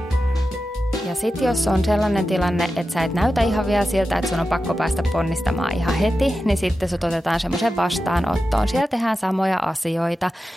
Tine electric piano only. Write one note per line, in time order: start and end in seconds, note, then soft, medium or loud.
0.00 0.13 G3 medium
0.00 0.13 D4 medium
0.00 0.14 F#4 medium
0.00 0.13 B4 medium
0.00 0.12 F#5 medium
1.34 2.00 E3 medium
1.34 2.01 C4 medium
1.34 2.01 D4 medium
1.34 1.43 G4 medium
1.43 2.05 A4 medium
2.16 2.83 E3 medium
2.16 2.83 C4 medium
2.16 2.83 D4 medium
2.16 2.84 A4 medium
2.98 3.32 E3 medium
2.98 3.32 C4 medium
2.98 3.33 D4 medium
2.98 3.33 A4 medium
3.40 4.39 G3 loud
3.40 4.39 B3 medium
3.40 4.40 C4 medium
3.40 4.40 A4 loud
4.64 5.30 G3 medium
4.64 5.31 B3 medium
4.64 5.31 C4 medium
4.64 5.31 A4 medium
5.47 5.88 G3 medium
5.47 5.88 B3 medium
5.47 5.88 C4 medium
5.47 5.88 A4 medium
5.87 6.54 E3 medium
5.87 6.55 A#3 medium
5.87 6.55 D4 medium
5.87 6.56 A4 medium
7.91 8.58 F3 medium
7.91 8.59 C4 medium
7.91 8.59 E4 medium
7.91 8.00 G#4 medium
8.01 8.63 A4 medium
8.73 8.81 F3 medium
8.73 8.81 C4 medium
8.73 8.81 E4 medium
8.73 8.81 A4 medium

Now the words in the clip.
Ja sitten jos on sellainen tilanne, että sä et näytä ihan vielä siltä, että sun on pakko päästä ponnistamaan ihan heti, niin sitten sut otetaan semmoisen vastaanottoon. Siellä tehdään samoja asioita.